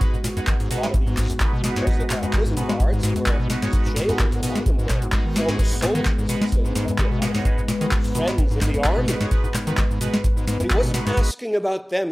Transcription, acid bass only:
0.01 0.05 G#2 medium
0.14 0.17 G#2 medium
0.24 0.28 A#2 medium
0.37 0.40 F#2 medium
0.47 0.54 D#3 medium
0.60 0.69 G#2 medium
0.71 0.78 B2 medium
0.83 0.87 G#3 loud
0.94 0.98 G#2 medium
1.07 1.15 G#2 medium
1.17 1.28 G#2 loud
1.30 1.33 F#2 medium
1.40 1.47 D#3 medium
1.53 1.62 B2 loud
1.64 1.71 B2 medium
1.76 1.82 G#2 medium
1.87 1.91 G#2 medium
2.00 2.03 G#2 medium
2.10 2.14 A#2 medium
2.23 2.26 F#2 medium
2.34 2.40 D#3 medium
2.46 2.55 G#2 medium
2.57 2.64 B2 medium
2.69 2.73 G#3 loud
2.80 2.84 G#2 medium
2.93 3.01 G#2 medium
3.03 3.14 G#2 loud
3.16 3.19 F#2 medium
3.27 3.34 D#3 medium
3.39 3.48 B2 loud
3.50 3.57 B2 medium
3.62 3.68 G#2 medium
3.73 3.77 G#2 medium
3.86 3.89 G#2 medium
3.96 4.00 A#2 medium
4.09 4.12 F#2 medium
4.19 4.26 D#3 medium
4.32 4.41 G#2 medium
4.43 4.50 B2 medium
4.55 4.59 G#3 loud
4.66 4.70 G#2 medium
4.79 4.87 G#2 medium
4.89 5.03 B2 loud
5.02 5.08 G#2 medium
5.13 5.20 G#3 medium
5.25 5.37 D#3 medium
5.36 5.43 B3 medium
5.49 5.57 G#2 medium
5.59 5.63 G#2 medium
5.72 5.75 G#2 medium
5.82 5.87 A#2 medium
5.95 6.01 D#3 loud
6.06 6.13 D#3 medium
6.18 6.27 G#2 medium
6.29 6.36 B2 medium
6.41 6.45 G#3 loud
6.52 6.56 G#2 medium
6.65 6.74 G#2 medium
6.75 6.86 G#2 loud
6.88 6.92 F#2 medium
6.99 7.06 D#3 medium
7.11 7.20 B2 loud
7.22 7.29 B2 medium
7.35 7.40 G#2 medium
7.45 7.49 G#2 medium
7.58 7.61 G#2 medium
7.68 7.73 A#2 medium
7.81 7.87 D#3 loud
7.92 7.99 D#3 medium
8.04 8.13 G#2 medium
8.15 8.22 B2 medium
8.28 8.31 G#3 loud
8.38 8.42 G#2 medium
8.51 8.60 G#2 medium
8.61 8.72 G#2 loud
8.74 8.78 F#2 medium
8.85 8.92 D#3 medium
8.97 9.06 B2 loud
9.08 9.15 B2 medium
9.21 9.26 G#2 medium
9.31 9.35 G#2 medium
9.44 9.47 G#2 medium
9.54 9.59 A#2 medium
9.67 9.73 D#3 loud
9.78 9.85 D#3 medium
9.90 9.99 G#2 medium
10.01 10.08 B2 medium
10.14 10.17 G#3 medium
10.24 10.28 G#2 medium
10.37 10.46 G#2 medium
10.47 10.58 G#2 loud
10.60 10.64 F#2 medium
10.71 10.78 D#3 medium
10.83 10.92 B2 loud
10.94 11.01 B2 medium
11.07 11.12 G#2 medium
11.17 11.21 G#2 medium

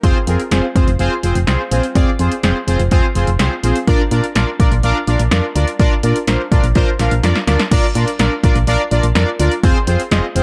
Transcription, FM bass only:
0.03 0.13 F1 loud
0.27 0.37 F2 loud
0.51 0.61 F1 loud
0.76 0.85 F1 loud
0.87 0.97 F1 loud
0.99 1.09 F1 loud
1.23 1.33 F1 medium
1.35 1.45 F1 loud
1.47 1.57 C2 medium
1.71 1.81 A#1 medium
1.95 2.05 F1 loud
2.19 2.29 F2 loud
2.43 2.53 F1 loud
2.67 2.77 F1 loud
2.79 2.89 F1 loud
2.92 3.01 F1 loud
3.15 3.25 F1 loud
3.27 3.37 F1 medium
3.39 3.49 C2 loud
3.63 3.73 A#1 medium
3.88 3.97 A#1 loud
4.11 4.21 A#2 loud
4.36 4.45 A#1 loud
4.60 4.69 A#1 loud
4.72 4.81 A#1 loud
4.83 4.93 A#1 loud
5.07 5.17 A#1 loud
5.19 5.29 A#1 medium
5.32 5.41 F2 medium
5.55 5.65 D2 medium
5.80 5.89 A#1 loud
6.04 6.13 A#2 loud
6.28 6.37 A#1 loud
6.52 6.61 A#1 loud
6.63 6.73 A#1 medium
6.76 6.85 A#1 loud
6.99 7.09 A#1 medium
7.11 7.21 A#1 loud
7.23 7.33 F2 loud
7.47 7.57 D2 medium
7.71 7.81 A#1 loud
7.95 8.05 A#2 loud
8.19 8.29 A#1 loud
8.44 8.53 A#1 medium
8.55 8.65 A#1 loud
8.67 8.77 A#1 loud
8.91 9.01 A#1 loud
9.03 9.13 A#1 medium
9.15 9.25 F2 medium
9.40 9.49 D2 medium
9.63 9.73 F1 loud
9.87 9.97 F2 loud
10.11 10.21 F1 loud
10.36 10.42 F1 medium

